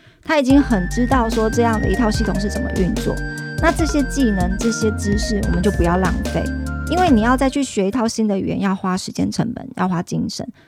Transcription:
0.50 1.09 G1 loud
0.50 0.90 D3 medium
0.50 3.75 G3 medium
0.50 3.75 D4 medium
0.50 5.39 A#4 medium
0.50 3.75 G5 medium
0.50 1.90 G5 loud
0.50 0.68 G6 medium
0.50 kick loud
0.50 closed hi-hat loud
0.60 cross-stick loud
0.70 1.73 G3 medium
0.70 0.88 A6 medium
0.70 closed hi-hat medium
0.91 1.31 D3 medium
0.91 1.20 A#6 medium
0.91 closed hi-hat medium
1.12 1.51 G1 loud
1.12 2.15 A#3 medium
1.12 kick medium
1.12 closed hi-hat medium
1.22 1.31 A6 medium
1.32 1.72 D3 medium
1.32 1.71 G6 medium
1.32 snare loud
1.32 closed hi-hat medium
1.53 1.75 G2 loud
1.53 2.55 D4 medium
1.53 closed hi-hat medium
1.73 1.83 A#1 loud
1.73 2.13 D3 medium
1.73 2.12 A#6 medium
1.73 closed hi-hat medium
1.83 2.13 G1 loud
1.83 kick loud
1.93 2.96 D5 medium
1.93 2.13 F5 medium
1.93 closed hi-hat medium
2.14 2.47 G1 loud
2.14 2.54 D3 medium
2.14 2.32 G6 loud
2.14 kick loud
2.14 closed hi-hat loud
2.25 cross-stick loud
2.35 3.38 G3 medium
2.35 2.54 D#5 medium
2.35 2.93 A6 medium
2.35 closed hi-hat medium
2.45 2.74 D2 loud
2.55 2.94 D3 medium
2.55 2.94 D5 medium
2.55 closed hi-hat medium
2.76 3.25 G1 loud
2.76 3.79 A#3 medium
2.76 kick loud
2.76 snare medium
2.76 closed hi-hat medium
2.95 3.36 D3 loud
2.95 3.75 A#4 medium
2.95 3.75 G6 loud
2.95 snare loud
2.95 closed hi-hat medium
3.17 3.79 D4 medium
3.17 closed hi-hat medium
3.38 3.79 D3 medium
3.38 closed hi-hat medium
3.58 3.78 G1 loud
3.58 3.79 D5 medium
3.58 kick medium
3.58 closed hi-hat medium
3.68 snare medium
3.79 4.21 F1 loud
3.79 4.18 D#3 loud
3.79 5.42 F3 medium
3.79 5.41 D#4 medium
3.79 5.19 F5 loud
3.79 7.04 F5 medium
3.79 3.97 F6 medium
3.79 kick loud
3.79 closed hi-hat loud
3.89 cross-stick loud
3.99 5.02 F3 medium
3.99 4.17 G6 loud
3.99 closed hi-hat medium
4.20 4.39 A1 loud
4.20 4.60 D#3 medium
4.20 4.49 A6 medium
4.20 closed hi-hat medium
4.40 4.60 F1 loud
4.40 5.43 A#3 medium
4.40 kick loud
4.40 closed hi-hat medium
4.51 4.60 G6 medium
4.61 5.02 D#3 medium
4.61 4.99 F6 loud
4.61 snare loud
4.61 closed hi-hat medium
4.81 5.11 F2 loud
4.81 5.43 C4 medium
4.81 closed hi-hat medium
5.02 5.44 D#3 medium
5.02 5.41 A#6 medium
5.02 closed hi-hat medium
5.12 5.34 F1 loud
5.12 kick loud
5.22 5.43 D#4 medium
5.22 5.42 D#5 medium
5.22 closed hi-hat medium
5.33 5.43 C2 loud
5.43 5.73 D2 loud
5.43 5.83 D3 loud
5.43 7.06 D3 medium
5.43 7.06 D4 medium
5.43 7.06 C5 medium
5.43 5.61 G6 loud
5.43 kick loud
5.43 closed hi-hat loud
5.53 cross-stick loud
5.63 6.66 F3 medium
5.63 5.83 D5 medium
5.63 6.22 A6 medium
5.63 open hi-hat medium
5.74 6.04 D2 loud
5.74 kick loud
5.84 6.24 D3 medium
5.84 6.23 C5 medium
5.84 closed hi-hat medium
5.95 cross-stick medium
6.04 7.04 D2 loud
6.04 7.07 A3 medium
6.04 kick medium
6.04 snare medium
6.04 closed hi-hat medium
6.25 6.65 D3 medium
6.25 6.64 D5 medium
6.25 6.64 G6 medium
6.25 snare loud
6.25 closed hi-hat medium
6.46 7.07 C4 medium
6.46 closed hi-hat medium
6.66 7.06 D3 medium
6.66 7.05 F6 medium
6.66 closed hi-hat medium
6.87 7.06 D4 medium
6.87 closed hi-hat medium
6.97 snare medium
7.07 7.46 G1 loud
7.07 7.27 D3 medium
7.07 7.27 G3 medium
7.07 7.27 A#3 medium
7.07 7.27 D4 loud
7.07 7.27 D5 medium
7.07 7.27 G6 medium
7.07 kick loud
7.07 clap loud
7.07 floor tom loud

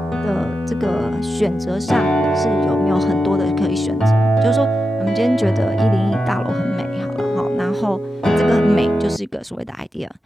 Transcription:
0.00 1.88 E2 medium
0.12 1.88 B3 medium
0.83 1.84 G#4 medium
1.88 3.96 F#2 medium
1.88 4.01 D3 medium
1.88 3.96 A3 medium
1.88 2.23 D4 medium
1.88 2.94 F#4 medium
2.24 3.96 D4 medium
2.96 3.97 F#4 medium
4.00 5.77 A2 medium
4.37 6.08 C#4 medium
5.07 6.12 E4 medium
5.42 5.77 G#2 medium
5.78 6.12 A2 medium
6.12 8.19 B2 medium
6.49 8.20 C#4 medium
7.18 8.20 G#4 soft
8.23 9.16 E2 medium
8.23 9.16 E3 medium
8.23 9.16 G#3 medium
8.23 9.16 B3 medium
8.23 9.16 G#4 medium

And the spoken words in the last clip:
的这个选择上是有没有很多的可以选择。就是说，我们今天觉得一零一大楼很美，好了好，然后 这个美就是一个所谓的 idea。